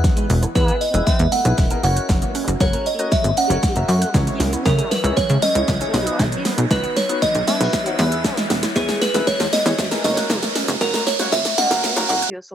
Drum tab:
HH |-xox-xox-xox-xox|-xox-xox-xox-xox|-xox-xox-xox-xox|-xox-xox-xox-xox|
SH |xxxxxxxxxxxxxxxx|xxxxxxxxxxxxxxxx|xxxxxxxxxxxxxxxx|xxxxxxxxxxxxxxxx|
SD |o---o---o---o---|o---o---o---o---|o-o-o-o-o-o-o-o-|o-o-o-o-o-o-o-o-|
BD |o---o---o---o---|o---o---o---o---|o---o---o---o---|o---o---o---o---|

HH |-xox-xox-xox-xox|-xox-xox-xox-xox|
SH |xxxxxxxxxxxxxxxx|xxxxxxxxxxxxxxxx|
SD |oooooooooooooooo|oooooooooooooo--|
BD |o---o---o---o---|o---o---o-------|